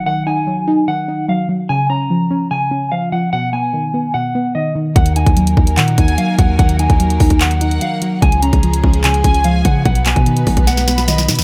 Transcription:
Already playing: F#3 D#4
0.06 D#3 F#5
0.27 D#4 G#5
0.47 F#3
0.68 D#4
0.88 D#3 F#5
1.08 D#4
1.28 F#3 F5
1.49 F#3
1.69 C#3 G#5
1.90 C#4 A#5
2.10 F3
2.31 C#4
2.51 C#3 G#5
2.71 C#4
2.92 F3 F5
3.12 F3 F#5
3.33 B2 F#5
3.53 B3 G#5
3.73 D#3
3.94 B3
4.14 B2 F#5
4.35 B3
4.55 D#3 D#5
4.75 D#3
4.96 D#2 D#3 F#3 A#3 D#4 A#4 F#5, kick, closed hi-hat
5.06 closed hi-hat
5.16 D#4 G#5, closed hi-hat
5.26 D#2, kick, closed hi-hat
5.37 F#3, closed hi-hat
5.47 closed hi-hat
5.57 D#2 D#4, kick
5.67 closed hi-hat
5.77 A#2 D#3 F#5, clap, closed hi-hat
5.88 closed hi-hat
5.98 D#2 D#4 G#5, kick, closed hi-hat
6.08 closed hi-hat
6.18 F#3 F5, closed hi-hat
6.39 D#2 F#3 F#5, kick, closed hi-hat
6.59 D#2 D#3 F#5, kick, closed hi-hat
6.69 closed hi-hat
6.79 D#4 G#5, closed hi-hat
6.90 D#2, kick, closed hi-hat
7.00 F#3, closed hi-hat
7.10 closed hi-hat
7.20 D#2 D#4, kick, open hi-hat
7.30 kick, closed hi-hat
7.41 D#3 F#5, clap, closed hi-hat
7.51 closed hi-hat
7.61 D#4 F#5, closed hi-hat
7.71 closed hi-hat
7.81 F#3 F5, closed hi-hat
8.02 F#3, closed hi-hat
8.22 C#2 C#3 F3 G#3 C#4 G#4 G#5, kick, closed hi-hat
8.32 closed hi-hat
8.42 C#4 A#5, closed hi-hat
8.53 C#2, kick, closed hi-hat
8.63 F3, closed hi-hat
8.73 closed hi-hat
8.84 C#2 C#4, kick
8.94 closed hi-hat
9.04 C#3 G#5, clap, closed hi-hat
9.14 closed hi-hat
9.24 C#2 C#4 G#5, kick, closed hi-hat
9.34 closed hi-hat
9.44 F3 F5, closed hi-hat
9.65 C#3 F3 F#5, kick, closed hi-hat
9.85 B1 B2 F#3 B3 D#4 B4 F#5, kick, closed hi-hat
9.95 closed hi-hat
10.06 B3 G#5, clap, closed hi-hat
10.16 B2, kick, closed hi-hat
10.26 D#3, closed hi-hat
10.37 closed hi-hat
10.47 B1 B3, kick, open hi-hat
10.57 kick, closed hi-hat
10.67 B2 F#5, snare, closed hi-hat
10.77 snare, closed hi-hat
10.88 B3 B5, snare, closed hi-hat
10.98 snare, closed hi-hat
11.08 D#3 D#5, snare, closed hi-hat
11.18 snare
11.28 B2 D#3, snare, closed hi-hat
11.35 B1, snare, closed hi-hat

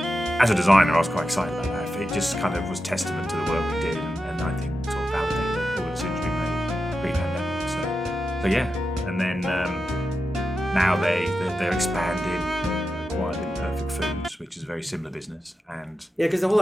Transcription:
Already playing: D#2 D#3 F3 A#3 C4
0.03 F4, closed hi-hat
0.26 D#2, closed hi-hat
0.49 C4, kick, closed hi-hat
0.71 B1 B2 F#3 A3 D4, kick, cross-stick, closed hi-hat
0.94 B3, closed hi-hat
1.17 closed hi-hat
1.41 kick, closed hi-hat
1.63 E2 E3 G#3 D4 F#4, kick, cross-stick, closed hi-hat
1.87 closed hi-hat
2.09 B1 G#3 C#4 D4 F#4, closed hi-hat
2.32 D#3 A#3 C#4 F4, kick, cross-stick, closed hi-hat
2.55 F#2, kick, closed hi-hat
2.78 closed hi-hat
3.01 D#3 A#3 C#4, cross-stick, closed hi-hat
3.05 F#4
3.24 G#4, kick, closed hi-hat
3.46 C#2 C#3 D#3 A#3 C#4, kick, cross-stick, closed hi-hat
3.70 A#4, closed hi-hat
3.92 C#2 D#4, closed hi-hat
4.16 F#4, kick, closed hi-hat
4.39 C2 C3 F#3 A#3 D#4, kick, cross-stick, closed hi-hat
4.61 closed hi-hat
4.84 G#4, closed hi-hat
5.07 A4, kick, closed hi-hat
5.30 B1 B2 D#3 A3 C#4, kick, cross-stick, closed hi-hat
5.54 B4, closed hi-hat
5.77 B1 B3, closed hi-hat
5.99 F3 G#3 C#4 D#4, kick, cross-stick, closed hi-hat
6.22 A#1 A#2, kick, closed hi-hat
6.46 closed hi-hat
6.68 F3 G#3 C#4 F4, cross-stick, closed hi-hat
6.91 C#4, kick, closed hi-hat
7.14 F2 F3 G#3 C#4, kick, cross-stick, closed hi-hat
7.37 D#4, closed hi-hat
7.60 C2, closed hi-hat
7.83 B3 F4 A#4, kick, closed hi-hat
8.05 C#2 C#3, kick, cross-stick, closed hi-hat
8.28 closed hi-hat
8.51 closed hi-hat
8.74 B3 F4 A#4, kick, closed hi-hat
8.97 G#1 G#2, kick, cross-stick, closed hi-hat
9.20 closed hi-hat
9.42 C#2 B3 C#4 F4 A#4, closed hi-hat
9.65 D#4, kick, cross-stick, closed hi-hat
9.86 C2 C3 G3 A#3 C4 D#4 G4 A#4, kick, closed hi-hat
9.92 D#5
10.11 closed hi-hat
10.35 G3 A#3 D#4 F4, cross-stick, closed hi-hat
10.57 G4, kick, closed hi-hat
10.80 G2 G3 A#3 D#4, kick, cross-stick, closed hi-hat
11.02 A#4, closed hi-hat
11.26 G2, closed hi-hat
11.48 F4, kick, closed hi-hat
11.69 G#1 F#3 C4 F#4, kick, cross-stick, closed hi-hat
11.73 G#2 C4 D#4 G#4 D#5
11.94 D#4, closed hi-hat
12.17 closed hi-hat
12.41 kick, closed hi-hat
12.64 D#2 D#3 F#3 C4 D#4, kick, cross-stick, closed hi-hat
12.87 closed hi-hat
13.10 D#2 F#3 A#3 C4 D#4, closed hi-hat
13.32 G#3 A#3 C#4 F4, kick, cross-stick, closed hi-hat
13.53 C#2 C#3 C#4 F4, kick, closed hi-hat
13.57 A#4 F5
13.79 closed hi-hat
14.02 G#3 A#3 D#4 F4, cross-stick, closed hi-hat
14.25 F4, kick, closed hi-hat

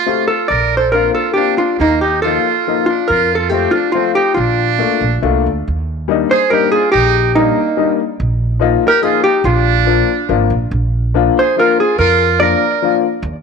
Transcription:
Already playing: F4 A4
0.06 A3 C4 F4 G4
0.28 F4 A4
0.48 A#1 A#4 D5
0.77 A4 C5
0.92 A#3 C4 D4 F4 A#4
1.13 F4 A4
1.34 A#3 C4 D4 G4
1.38 F4
1.58 D4 F4
1.79 D#2 A#3 D#4
2.01 D#4 G4
2.22 F3 A#3 F4 A4
2.26 D#4 F4
2.67 F3 A#3 D#4 F4
2.86 D4 F4
3.08 F2 F4 A#4
3.35 F4 A4
3.49 F3 A3 C4 F4 G4
3.71 D4 F4
3.92 F3 A3 C4 F4
4.15 D#4 G4
4.34 A#1 D4 F4
4.79 A3 A#3 D4 F4
5.01 A#1
5.22 C2 A3 A#3 D4 F4
5.46 D2
5.68 D#2
6.08 G3 A#3 D4 D#4
6.31 G#4 C5
6.50 G3 A#3 D4 D#4 G4 A#4
6.72 F4 G#4
6.92 A#1 D#4 G4
7.34 G3 A#3 D4 D#4
7.77 G3 A#3 D4 D#4
8.20 A#1
8.60 F3 A#3 D#4 F4
8.88 G4 A#4
9.02 F3 A#3 D#4 F4 G#4
9.24 D#4 G4
9.44 A#1 D4 F4
9.86 F3 A#3 D4 F4
10.29 G#1 F3 A#3 D4 F4
10.50 A#1
10.71 A#1
11.14 F3 A#3 D4 F4
11.39 G#4 C5
11.56 F3 A#3 D4 F4 A#4
11.80 F4 G#4
11.99 F2 F4 A#4
12.39 F3 A#3 D4 F4 A#4 D5
12.82 F3 A#3 D4 F4
13.23 D#2

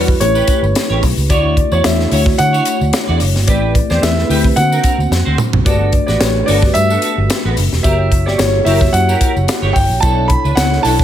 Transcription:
Already playing: E2 G3 D4 E4 F#4 B4
0.08 muted clean electric guitar stroke, kick, tambourine
0.20 A1 A3 C#4 E4 G4 B4 C#5, muted clean electric guitar stroke, closed hi-hat, tambourine
0.35 C#4 G4 B4, tambourine
0.47 C#4 G4 B4, kick, closed hi-hat, tambourine
0.62 G1, muted clean electric guitar stroke, tambourine
0.75 muted clean electric guitar stroke, snare, closed hi-hat, tambourine
0.90 A1 C#4 G4 C#5
1.02 B1, muted clean electric guitar stroke, kick, open hi-hat, tambourine
1.17 C#2, muted clean electric guitar stroke, tambourine
1.29 D2 A3 D4 E4 F#4 C#5 D5, kick, closed hi-hat, tambourine
1.57 muted clean electric guitar stroke, kick, closed hi-hat
1.72 E2 E4 F#4 C#5 D5, tambourine
1.84 E2 A3 D4 E4 F#4 C#5 E5, muted clean electric guitar stroke, snare, closed hi-hat, tambourine
1.99 muted clean electric guitar stroke, snare
2.11 D2 A3 D4 E4 F#4 C#5, open hi-hat, tambourine
2.26 muted clean electric guitar stroke, kick, snare
2.38 D3 F#5, muted clean electric guitar stroke, closed hi-hat, tambourine
2.53 E4 F#4 C#5, tambourine
2.65 E4 F#4 C#5, closed hi-hat, tambourine
2.81 D2, muted clean electric guitar stroke, tambourine
2.93 muted clean electric guitar stroke, snare, closed hi-hat, tambourine
3.08 E2 E4 F#4 D5
3.20 F#1, muted clean electric guitar stroke, open hi-hat, tambourine
3.35 G1, muted clean electric guitar stroke, snare, tambourine
3.47 A1 A3 C4 E4 G4 B4 D5, kick, closed hi-hat, tambourine
3.75 muted clean electric guitar stroke, kick, closed hi-hat
3.90 E2 C4 G4 C5 D5, snare, tambourine
4.02 E2 A3 C4 E4 G4 B4 E5, muted clean electric guitar stroke, snare, closed hi-hat, tambourine
4.17 muted clean electric guitar stroke, snare
4.28 D2 A3 C4 E4 G4 B4, open hi-hat, tambourine
4.44 muted clean electric guitar stroke, kick, tambourine
4.56 D3 A#3 C4 D4 F#4 C5 F#5, muted clean electric guitar stroke, closed hi-hat, tambourine
4.72 C4 F#4 A#4, tambourine
4.84 C4 F#4 A#4, kick, closed hi-hat, tambourine
4.98 D2, muted clean electric guitar stroke, tambourine
5.11 F2, muted clean electric guitar stroke, snare, tambourine
5.25 D2 C4 F#4 C5
5.38 muted clean electric guitar stroke, mid tom, tambourine
5.53 A#1, muted clean electric guitar stroke, floor tom
5.65 G1 A3 B3 D4 F#4 G4 A4 B4 D5, kick, closed hi-hat, tambourine
5.93 muted clean electric guitar stroke, kick, closed hi-hat
6.07 A1 B3 F#4 B4 D5, snare, tambourine
6.19 A1 A3 D4 F#4 G4 B4 C#5, muted clean electric guitar stroke, snare, closed hi-hat, tambourine
6.35 muted clean electric guitar stroke
6.46 G1 A3 B3 D4 F#4 G4 A4 D5, open hi-hat, tambourine
6.54 B4
6.62 muted clean electric guitar stroke, kick, snare, tambourine
6.74 G2 E5, muted clean electric guitar stroke, closed hi-hat, tambourine
6.90 B3 F#4 A4, tambourine
7.02 B3 F#4 A4, closed hi-hat, tambourine
7.18 G1, muted clean electric guitar stroke
7.30 snare, closed hi-hat, tambourine
7.45 A1 B3 F#4 B4
7.57 F#1, muted clean electric guitar stroke, open hi-hat, tambourine
7.72 E1, muted clean electric guitar stroke, snare
7.83 F#1 A#3 E4 F#4 G4 A#4 C#5 E5, kick, closed hi-hat, tambourine
8.12 muted clean electric guitar stroke, kick, closed hi-hat
8.26 G1 E4 G4 C#5 D5, snare
8.38 G1 A#3 E4 F#4 G4 C#5, snare, closed hi-hat, tambourine
8.54 muted clean electric guitar stroke
8.65 F#1 A#3 E4 F#4 G4 A#4 C#5 E5, open hi-hat, tambourine
8.81 muted clean electric guitar stroke, kick, snare, tambourine
8.93 F#2 F#5, muted clean electric guitar stroke, closed hi-hat, tambourine
9.08 E4 G4 A#4, tambourine
9.21 E4 G4 A#4, kick, closed hi-hat, tambourine
9.35 F#1, muted clean electric guitar stroke, tambourine
9.48 muted clean electric guitar stroke, snare, closed hi-hat, tambourine
9.62 G1 E4 G4 C#5
9.73 G1 G5, muted clean electric guitar stroke, kick, open hi-hat, tambourine
9.89 A#1, muted clean electric guitar stroke, tambourine
10.00 B1 B3 D4 E4 A4 C#5 A5, kick, closed hi-hat, tambourine
10.28 B5, muted clean electric guitar stroke, kick, closed hi-hat
10.44 C#2 D4 E4 B4, tambourine
10.55 C#2 B3 D4 E4 A4 C#5 F#5, muted clean electric guitar stroke, snare, closed hi-hat, tambourine
10.72 muted clean electric guitar stroke, snare
10.83 B1 B3 C#4 D4 E4 A4 C#5 A5, open hi-hat, tambourine
10.91 D4
10.99 muted clean electric guitar stroke, kick, snare, tambourine

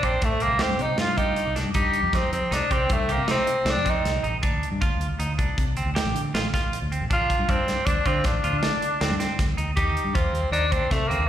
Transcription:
0.03 A#1 C4 D4, kick, closed hi-hat
0.22 A2 A3, kick, closed hi-hat
0.40 C2 A#3 C4, closed hi-hat
0.52 C2
0.59 C4 G4, snare, closed hi-hat
0.69 G2
0.79 C3 D#4, closed hi-hat
0.98 G2 F4, snare, closed hi-hat
1.17 D#4 G4, kick, closed hi-hat
1.36 closed hi-hat
1.46 C2
1.56 D4, snare, closed hi-hat
1.65 G2
1.74 G2 D#4 G4, kick, closed hi-hat
1.93 closed hi-hat
2.03 F2
2.13 F2 C4 D#4, kick, snare, closed hi-hat
2.32 F2 C4, closed hi-hat
2.51 C2 D4 D#4, snare, closed hi-hat
2.71 C3 C4 G4, kick, closed hi-hat
2.90 G2 A3, kick, closed hi-hat
3.08 C2 G4, closed hi-hat
3.12 A#3
3.18 C3
3.28 C4 D#4, snare, closed hi-hat
3.47 closed hi-hat
3.65 C2 C4, snare, closed hi-hat
3.70 D4
3.76 F2
3.85 C4, kick, closed hi-hat
3.90 D#4
4.04 C2, snare, closed hi-hat
4.23 A1 D#4, closed hi-hat
4.43 D2 D4, kick, closed hi-hat
4.63 closed hi-hat
4.72 G2
4.81 D2 F4, kick, closed hi-hat
4.99 D2, closed hi-hat
5.19 D2 D#4, closed hi-hat
5.38 C2 D4, kick, closed hi-hat
5.57 C3, kick, closed hi-hat
5.77 D2 C4, closed hi-hat
5.86 D2
5.95 G4, snare, closed hi-hat
6.05 A1
6.14 D3, closed hi-hat
6.34 A1 F4, snare, closed hi-hat
6.54 F4, kick, snare, closed hi-hat
6.73 closed hi-hat
6.82 D2
6.92 C4, closed hi-hat
7.01 A1
7.10 A1 D4 F4, kick, closed hi-hat
7.30 kick, closed hi-hat
7.39 G2
7.49 G2 C4 D4, kick, closed hi-hat
7.67 G2, snare, closed hi-hat
7.86 D2 D4, kick, closed hi-hat
8.05 D3 C4 F4, kick, closed hi-hat
8.24 A1 D4, kick, snare, closed hi-hat
8.43 D2 F4, closed hi-hat
8.53 D3
8.63 D4, snare, closed hi-hat
8.82 closed hi-hat
9.01 D2 C4, snare, closed hi-hat
9.11 G2
9.20 C4, snare, closed hi-hat
9.39 D2, kick, snare, closed hi-hat
9.57 D2 D#4, closed hi-hat
9.76 D#2 D#4 G4, kick, closed hi-hat
9.97 closed hi-hat
10.04 G2
10.15 D#2 C4 F4, kick, closed hi-hat
10.33 D#2, closed hi-hat
10.51 D#2 D4 D#4, closed hi-hat
10.72 D2 C4 D4, kick, closed hi-hat
10.91 C3 A3, kick, snare, closed hi-hat
11.08 D#2 A#3 C4, closed hi-hat
11.19 D#2

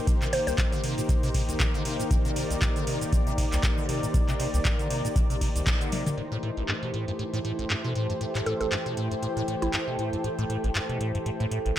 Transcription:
Already playing: D#3 A#3 D#4 G4 A#4 C5 G5
0.07 C3, kick, closed hi-hat, cabasa
0.21 C3, clap, closed hi-hat, cabasa
0.33 C3 C5, open hi-hat, ride
0.47 C2 C5, closed hi-hat, cabasa
0.58 A#2, kick, clap, closed hi-hat, cabasa
0.72 D3, closed hi-hat, cabasa
0.83 C3, open hi-hat, ride
0.98 A#2, closed hi-hat, cabasa
1.09 C3, kick, closed hi-hat, cabasa
1.23 C3, open hi-hat, cabasa
1.34 C3, kick, open hi-hat, ride
1.49 C2, closed hi-hat, cabasa
1.60 A#2, kick, clap, closed hi-hat, cabasa
1.74 D3, cabasa
1.85 C3, open hi-hat, ride
1.99 A#2, closed hi-hat, cabasa
2.11 C3 D5, kick, closed hi-hat, cabasa
2.25 C3, closed hi-hat, cabasa
2.36 C3, open hi-hat, ride
2.50 C2, closed hi-hat, cabasa
2.62 A#2, kick, clap, closed hi-hat, cabasa
2.76 D3, closed hi-hat, cabasa
2.87 C3, open hi-hat, ride
3.01 A#2, closed hi-hat, cabasa
3.12 C3, kick, closed hi-hat, cabasa
3.27 C3, closed hi-hat, cabasa
3.38 C3, kick, open hi-hat, ride
3.52 C2, clap, closed hi-hat, cabasa
3.63 A#2, kick, clap, closed hi-hat, cabasa
3.78 D3, cabasa
3.89 C3, open hi-hat, ride
4.03 A#2, closed hi-hat, cabasa
4.14 C3, kick, closed hi-hat, cabasa
4.28 C3, clap, closed hi-hat, cabasa
4.40 C3, open hi-hat, ride
4.54 C2, closed hi-hat, cabasa
4.65 A#2, kick, clap, closed hi-hat, cabasa
4.79 D3, closed hi-hat, cabasa
4.90 C3, open hi-hat, ride
5.05 A#2, closed hi-hat, cabasa
5.16 C3, kick, closed hi-hat, cabasa
5.30 C3, open hi-hat, cabasa
5.41 C3, kick, open hi-hat, ride
5.56 C2, closed hi-hat, cabasa
5.67 A#2, kick, clap, closed hi-hat, cabasa
5.81 D3, closed hi-hat, cabasa
5.92 C3, open hi-hat, high tom, ride
6.06 A#2, closed hi-hat, mid tom, cabasa
6.17 A2 E3 A3 E4 G4 C5, closed hi-hat
6.32 A2, closed hi-hat
6.39 A2 C5, closed hi-hat
6.44 A4
6.57 A1, closed hi-hat
6.68 G2, clap, closed hi-hat
6.82 B2, closed hi-hat
6.94 A2, closed hi-hat
7.03 G5
7.08 G2, closed hi-hat
7.19 A2, closed hi-hat
7.33 A2, closed hi-hat
7.45 A2, closed hi-hat
7.59 A1, closed hi-hat
7.70 G2, clap, closed hi-hat
7.84 B2
7.95 A2, closed hi-hat
8.10 G2, closed hi-hat
8.21 A2, closed hi-hat
8.35 A2, clap, closed hi-hat
8.46 A2 A4, closed hi-hat
8.60 A1 A4, closed hi-hat
8.72 G2, clap, closed hi-hat
8.86 B2, closed hi-hat
8.97 A2, closed hi-hat
9.11 G2, closed hi-hat
9.22 A2, closed hi-hat
9.37 A2, closed hi-hat
9.48 A2, closed hi-hat
9.62 A1 E4, closed hi-hat
9.73 G2, clap, closed hi-hat
9.88 B2
9.99 A2, closed hi-hat
10.13 G2, closed hi-hat
10.24 A2, closed hi-hat
10.38 A2, closed hi-hat
10.49 A2, closed hi-hat
10.64 A1, closed hi-hat
10.75 G2, clap, closed hi-hat
10.89 B2, closed hi-hat
11.00 A2, closed hi-hat
11.15 G2, closed hi-hat
11.26 A2, closed hi-hat
11.40 A2, closed hi-hat
11.51 A2, closed hi-hat
11.65 A1, closed hi-hat

